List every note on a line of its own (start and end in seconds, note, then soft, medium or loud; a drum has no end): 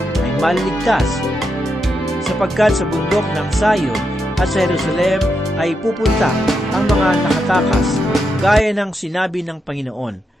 0.00 0.14 F3 medium
0.00 0.15 F3 medium
0.00 0.16 F3 medium
0.00 0.14 G3 medium
0.00 0.15 G3 medium
0.00 0.15 A3 medium
0.00 0.16 A3 medium
0.00 0.12 C4 medium
0.00 0.12 E4 medium
0.00 0.14 E4 medium
0.00 0.15 E4 medium
0.00 0.16 E4 medium
0.00 0.15 G4 medium
0.00 0.17 A4 medium
0.00 0.16 C5 medium
0.15 0.58 E1 medium
0.15 0.99 E3 medium
0.15 0.78 E3 medium
0.15 0.99 E3 medium
0.15 0.85 G#3 medium
0.15 0.99 G#3 medium
0.15 0.99 B3 soft
0.15 4.33 D4 medium
0.15 0.86 D4 medium
0.15 0.99 D4 soft
0.15 0.86 E4 medium
0.15 0.99 G#4 medium
0.15 0.57 G#4 medium
0.15 0.56 B4 medium
0.15 0.86 B4 medium
0.15 0.40 D5 medium
0.15 kick medium
0.15 closed hi-hat medium
0.39 0.58 C5 medium
0.39 closed hi-hat medium
0.57 0.94 G#1 medium
0.57 0.97 D4 medium
0.57 0.97 G#4 medium
0.57 0.99 B4 medium
0.57 cross-stick medium
0.57 closed hi-hat medium
0.80 closed hi-hat medium
0.99 1.36 E1 medium
0.99 2.65 D3 medium
0.99 1.62 E3 medium
0.99 1.17 G3 medium
0.99 5.17 G3 medium
0.99 2.65 A3 medium
0.99 2.66 C4 medium
0.99 1.17 C4 medium
0.99 2.65 C4 soft
0.99 1.17 D4 medium
0.99 1.33 D4 medium
0.99 2.65 G4 medium
0.99 1.65 G4 medium
0.99 1.17 B4 medium
0.99 1.31 B4 medium
0.99 kick medium
0.99 closed hi-hat medium
1.23 1.82 G3 medium
1.23 1.82 C4 medium
1.23 1.82 D4 medium
1.23 1.83 C5 medium
1.23 closed hi-hat medium
1.33 2.14 C4 medium
1.33 2.14 D4 medium
1.33 1.66 A4 medium
1.42 1.78 C2 medium
1.42 cross-stick loud
1.42 closed hi-hat medium
1.66 1.84 G4 medium
1.66 closed hi-hat medium
1.83 2.20 E2 medium
1.83 2.65 G4 medium
1.83 2.65 A4 medium
1.83 2.51 C5 medium
1.83 kick medium
1.83 closed hi-hat medium
2.08 closed hi-hat medium
2.26 2.47 B1 medium
2.26 cross-stick loud
2.26 closed hi-hat medium
2.50 2.66 E1 medium
2.50 cross-stick soft
2.50 closed hi-hat medium
2.68 3.05 F1 medium
2.68 4.34 F3 medium
2.68 4.36 F3 medium
2.68 2.86 G3 medium
2.68 4.34 A3 medium
2.68 4.36 A3 medium
2.68 2.86 D4 medium
2.68 4.34 D4 medium
2.68 2.86 F4 medium
2.68 2.75 F#4 medium
2.68 2.86 A4 medium
2.68 kick medium
2.68 closed hi-hat medium
2.75 4.37 G4 medium
2.92 3.51 G3 medium
2.92 3.51 D4 medium
2.92 3.52 D4 medium
2.92 3.51 F4 medium
2.92 3.73 G4 medium
2.92 2.97 G#4 medium
2.92 3.49 B4 medium
2.92 closed hi-hat medium
2.98 3.54 A4 medium
3.11 3.47 G1 medium
3.11 cross-stick loud
3.11 closed hi-hat medium
3.35 closed hi-hat medium
3.52 3.89 A1 medium
3.52 4.34 C4 medium
3.52 4.34 D4 medium
3.52 4.37 A4 medium
3.52 kick loud
3.52 closed hi-hat medium
3.77 closed hi-hat medium
3.95 4.31 C2 medium
3.95 cross-stick loud
3.95 closed hi-hat medium
4.19 closed hi-hat medium
4.37 4.73 G1 medium
4.37 4.99 G2 medium
4.37 5.20 E3 medium
4.37 5.21 E3 medium
4.37 4.55 G3 medium
4.37 5.20 G3 medium
4.37 4.55 C4 medium
4.37 5.20 C4 soft
4.37 6.04 C4 medium
4.37 4.55 E4 medium
4.37 5.21 E4 medium
4.37 5.18 E4 medium
4.37 5.18 G4 medium
4.37 5.20 G4 medium
4.37 5.04 C5 medium
4.37 4.55 C5 medium
4.37 kick medium
4.37 closed hi-hat medium
4.60 5.19 G3 medium
4.60 5.20 C4 medium
4.60 5.20 E4 medium
4.60 5.20 C5 medium
4.60 closed hi-hat medium
4.79 5.15 A1 medium
4.79 cross-stick medium
4.79 closed hi-hat medium
5.03 5.84 F4 medium
5.03 5.88 D5 medium
5.03 closed hi-hat medium
5.21 5.57 G1 medium
5.21 5.84 G2 medium
5.21 6.04 D3 medium
5.21 6.05 F3 medium
5.21 5.91 G3 medium
5.21 6.04 G3 soft
5.21 6.05 G3 medium
5.21 6.04 C4 soft
5.21 5.91 D4 medium
5.21 6.05 D4 medium
5.21 6.04 F4 medium
5.21 5.91 F4 medium
5.21 5.28 B4 medium
5.21 kick medium
5.21 closed hi-hat medium
5.28 5.94 C5 medium
5.46 closed hi-hat medium
6.05 6.41 F1 loud
6.05 6.29 C3 medium
6.05 6.29 E3 medium
6.05 6.88 E3 medium
6.05 6.68 G3 medium
6.05 6.88 A3 medium
6.05 6.28 A3 loud
6.05 6.68 C4 medium
6.05 6.88 C4 medium
6.05 6.69 E4 medium
6.05 6.88 E4 medium
6.05 6.12 F#4 medium
6.05 6.69 G4 medium
6.05 6.69 A4 medium
6.05 kick loud
6.05 crash loud
6.05 tambourine medium
6.11 6.91 G4 medium
6.29 6.86 C3 medium
6.29 6.86 E3 medium
6.29 6.69 A3 loud
6.29 ride medium
6.29 tambourine medium
6.47 6.83 G1 medium
6.47 snare loud
6.47 clap medium
6.47 ride medium
6.47 tambourine medium
6.71 6.89 C4 loud
6.71 snare soft
6.71 ride medium
6.71 tambourine medium
6.88 7.25 E1 loud
6.88 7.51 E3 medium
6.88 7.72 E3 medium
6.88 7.40 G#3 medium
6.88 7.71 G#3 medium
6.88 7.70 G#3 medium
6.88 7.40 B3 medium
6.88 7.72 B3 medium
6.88 7.30 B3 medium
6.88 7.40 D4 medium
6.88 7.71 D4 medium
6.88 7.31 D4 loud
6.88 7.41 E4 medium
6.88 7.72 G#4 medium
6.88 6.95 A#4 medium
6.88 kick loud
6.88 ride medium
6.88 tambourine medium
6.95 7.43 B4 medium
7.12 ride medium
7.12 tambourine soft
7.31 7.66 G#1 medium
7.31 7.54 B3 loud
7.31 snare loud
7.31 clap loud
7.31 ride medium
7.31 tambourine medium
7.54 8.06 D3 medium
7.54 8.34 G3 medium
7.54 7.68 G#3 medium
7.54 7.68 B3 medium
7.54 8.02 B3 loud
7.54 7.68 D4 medium
7.54 7.68 E4 medium
7.54 7.68 D5 medium
7.54 ride medium
7.54 tambourine medium
7.73 8.08 E1 loud
7.73 8.61 C3 medium
7.73 8.61 D3 medium
7.73 8.35 E3 medium
7.73 8.36 A3 medium
7.73 8.61 A3 medium
7.73 7.79 B3 medium
7.73 8.36 D4 medium
7.73 8.61 G4 medium
7.73 8.37 G4 medium
7.73 8.61 B4 medium
7.73 8.37 B4 loud
7.73 kick loud
7.73 ride medium
7.73 tambourine loud
7.78 8.39 C3 medium
7.96 ride medium
7.96 tambourine medium
8.07 8.61 C3 medium
8.07 8.61 D3 medium
8.07 8.39 A3 loud
8.14 8.50 G1 loud
8.14 snare loud
8.14 clap loud
8.14 ride medium
8.14 tambourine medium
8.39 8.56 G3 medium
8.39 ride medium
8.39 tambourine medium
8.56 8.61 A1 loud
8.56 8.61 G3 medium
8.56 8.61 A3 medium
8.56 8.61 C4 loud
8.56 kick loud
8.56 ride medium
8.56 tambourine medium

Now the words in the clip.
ay maliligtas, sapagkat sa bundok ng Sayon at sa Jerusalem ay pupunta ang mga nakatakas, gaya ng sinabi ng Panginoon,